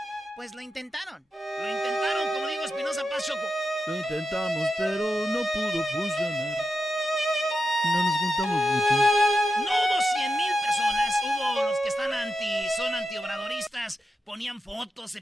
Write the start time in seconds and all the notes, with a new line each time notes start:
Already playing: G#5
1.38 G4 D#5
2.73 C#5
3.18 D#5
4.03 E5
4.89 D#5
6.17 E5
6.59 D#5
7.51 A#5
8.44 G#4 G#5
9.70 F#5
10.15 G#5
11.56 C#5
12.10 E5
13.23 D#5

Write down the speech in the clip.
Pues lo intentaron. Lo intentaron, como digo Espinosa Paz Choco. Lo intentamos, pero no pudo funcionar. No nos juntamos muchos. No hubo cien mil personas, hubo los que están anti, son antiobradoristas, ponían fotos, se